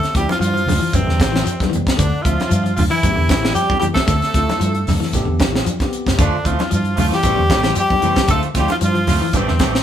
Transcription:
Already playing: A3 A4
0.03 snare, closed hi-hat
0.15 D2 F3 G3 C4 E4 G4, kick, snare, closed hi-hat, shekere
0.29 F3 F4, snare, closed hi-hat, high conga
0.39 G2 F3 F4, closed hi-hat, shekere
0.43 F3 F4
0.54 F3, closed hi-hat
0.66 D2, snare, open hi-hat, high conga, low conga, shekere
0.79 E3
0.93 A1 C3 G3 C4 B4, kick, closed hi-hat, low conga, shekere
1.07 E2 D3, snare
1.20 A1, kick, snare, closed hi-hat, high conga, shekere
1.32 E3, snare
1.44 F3, closed hi-hat, shekere
1.60 G3 B3 C4, kick, snare, closed hi-hat, high conga
1.70 E3, closed hi-hat, shekere
1.75 low conga
1.87 kick, snare, closed hi-hat
1.97 D2 D3 D4, kick, closed hi-hat, low conga, shekere
2.01 D4
2.22 D2 F3 C4 F4 E5, kick, closed hi-hat, shekere
2.40 snare, closed hi-hat, high conga
2.49 G2 F3, closed hi-hat, shekere
2.64 F3, closed hi-hat
2.76 D2 F3 F4, open hi-hat, high conga, low conga, shekere
2.90 E3 E4
3.03 A1 B3 C4 G4, kick, closed hi-hat, high conga, shekere
3.16 E2 D3
3.29 A1, kick, snare, closed hi-hat, high conga, shekere
3.43 E3, snare
3.52 F3 G3 G4, shekere
3.56 closed hi-hat
3.70 B3 C4 G4, kick, high conga
3.78 E3 G3 G4, closed hi-hat, shekere
3.83 low conga
3.93 A3 A4, kick, snare, closed hi-hat
4.07 D2 D3, kick, snare, closed hi-hat, shekere
4.22 snare, closed hi-hat
4.34 D2 C4 E4 F4, kick, snare, closed hi-hat, shekere
4.49 snare, closed hi-hat, high conga
4.60 G2 F3, closed hi-hat, shekere
4.75 closed hi-hat
4.87 D2, snare, open hi-hat, high conga, low conga, shekere
5.00 E3, snare
5.13 A1 B3 C4 G4, kick, snare, closed hi-hat, low conga, shekere
5.25 E2 D3
5.39 A1, kick, snare, closed hi-hat, high conga, shekere
5.52 E3, snare
5.65 F3, closed hi-hat, high conga, shekere
5.80 B3 C4 G4, kick, snare, closed hi-hat, high conga
5.93 closed hi-hat, shekere
6.06 kick, snare, closed hi-hat, low conga
6.18 D2 D3 F3 A3 C4 D4 F4, kick, closed hi-hat, low conga, shekere
6.45 D2 F3 A3 C4 E4 F4, muted clean electric guitar stroke, kick, closed hi-hat, shekere
6.59 snare, closed hi-hat, high conga
6.71 G2 F3 F4, closed hi-hat, shekere
6.75 F4
6.85 closed hi-hat
6.96 D2 F3 A3 C4 F4, open hi-hat, high conga, low conga, shekere
7.11 E3 G3 G4, snare
7.16 G4
7.23 A1 E3 A3 B3 C4 G4, kick, snare, closed hi-hat, shekere
7.36 E2 D3
7.49 A1 E3 A3 G4, kick, snare, closed hi-hat, high conga, shekere
7.64 E3 A3 C4 G4, snare
7.75 F3 G3 G4, closed hi-hat, shekere
7.80 G4
7.90 B3 C4 G4, kick, high conga
8.02 E3 A3 C4 G4, closed hi-hat, low conga, shekere
8.16 kick, snare, closed hi-hat, high conga
8.28 D2 D3 A3 C4 F4 A4, kick, closed hi-hat, shekere
8.43 closed hi-hat
8.54 D2 F3 G3 A3 C4 E4 F4 G4, kick, snare, closed hi-hat, shekere
8.59 G4
8.68 F3 F4, snare, closed hi-hat, high conga
8.81 G2 F3 F4, closed hi-hat, shekere
8.85 F4
8.95 F3, closed hi-hat
9.07 D2 A3 C4 F4, snare, open hi-hat, high conga, low conga, shekere
9.21 E3
9.33 A1 C3 E3 G3 A3 C4 G4 B4, kick, closed hi-hat, high conga, low conga, shekere
9.48 E2 D3, snare
9.59 A1 E3 A3 C4 G4, kick, snare, closed hi-hat, high conga, shekere
9.74 muted clean electric guitar stroke, snare

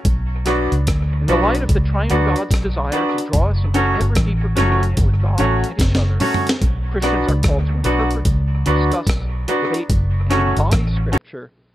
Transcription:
0.05 B1, kick, closed hi-hat
0.45 F#3 B3 D4 F#4 B4 D5, cross-stick, closed hi-hat
0.72 C#2, closed hi-hat
0.87 D2, kick, cross-stick, closed hi-hat
1.13 muted clean electric guitar stroke
1.28 B1 F#3 B3 D4 F#4 B4 D5, closed hi-hat
1.55 closed hi-hat
1.69 C#2, kick, closed hi-hat
2.09 D2 F#3 B3 D4 F#4 B4 D5, closed hi-hat
2.36 closed hi-hat
2.51 B1, kick, cross-stick, closed hi-hat
2.92 F#3 B3 D4 F#4 B4 D5, closed hi-hat
3.18 closed hi-hat
3.33 F#1, kick, closed hi-hat
3.74 F#3 A3 C#4 F#4 A4 C#5, closed hi-hat
4.00 G1, closed hi-hat
4.15 A1, kick, cross-stick, closed hi-hat
4.41 muted clean electric guitar stroke
4.56 F#1 F#3 A3 C#4 F#4 A4 C#5, cross-stick, closed hi-hat
4.83 closed hi-hat
4.97 G1, kick, closed hi-hat
5.38 A1 F#3 A3 C#4 F#4 A4 C#5, closed hi-hat
5.64 closed hi-hat
5.79 F#1, kick, snare, closed hi-hat
5.95 snare
6.20 F#3 A3 C#4 F#4 A4 C#5, mid tom, open hi-hat
6.34 floor tom
6.47 snare, closed hi-hat
6.62 B1, kick, closed hi-hat
7.01 F#3 B3 D4 F#4 B4 D5, cross-stick, closed hi-hat
7.28 C#2, closed hi-hat
7.43 D2, kick, cross-stick, closed hi-hat
7.69 muted clean electric guitar stroke
7.84 B1 F#3 B3 D4 F#4 B4 D5, closed hi-hat
8.11 closed hi-hat
8.25 C#2, kick, closed hi-hat
8.66 D2 F#3 B3 D4 F#4 B4 D5, closed hi-hat
8.92 closed hi-hat
9.07 B1, kick, cross-stick, closed hi-hat
9.48 F#3 B3 D4 F#4 B4 D5, closed hi-hat
9.74 closed hi-hat
9.90 F#1, kick, closed hi-hat
10.30 F#3 A3 C#4 F#4 A4 C#5, cross-stick, closed hi-hat
10.57 G1, closed hi-hat
10.71 A1, kick, cross-stick, closed hi-hat
10.97 muted clean electric guitar stroke
11.12 F#1 F#3 A3 C#4 F#4 A4 C#5, closed hi-hat

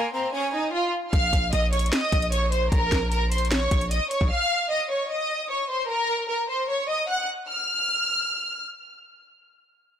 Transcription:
Already playing: A#3 A#4 G#5
0.14 C4 C5 A#5
0.33 C#4 C#5 G#5
0.53 D#4 D#5
0.73 F4 F5
1.13 A#1 F5 F6, kick, closed hi-hat
1.33 A#1, kick, closed hi-hat
1.53 A#1 D#5 D#6, closed hi-hat
1.73 C#5 C#6, closed hi-hat
1.79 closed hi-hat
1.86 closed hi-hat
1.92 D#5 D#6, finger snap, snare, closed hi-hat
2.12 A#1, kick, closed hi-hat
2.22 closed hi-hat
2.32 C#5 C#6, closed hi-hat
2.52 C5 C6, closed hi-hat
2.72 A#1 A#4 A#5, kick, closed hi-hat
2.92 A#1, finger snap, kick, snare, closed hi-hat
3.12 A#4 A#5, closed hi-hat
3.32 C5 C6, closed hi-hat
3.38 closed hi-hat
3.45 closed hi-hat
3.51 C#5 C#6, finger snap, snare, closed hi-hat
3.71 A#1, kick, closed hi-hat
3.81 closed hi-hat
3.91 D#5 D#6, closed hi-hat
4.11 C#5 C#6, closed hi-hat
4.21 A#1, kick
4.31 F5 F6
4.71 D#5 D#6
4.90 C#5 C#6
5.10 D#5 D#6
5.50 C#5 C#6
5.70 C5 C6
5.90 A#4 A#5
6.30 A#4 A#5
6.49 C5 C6
6.69 C#5 C#6
6.89 D#5 D#6
7.09 F#5 F#6
7.49 F6

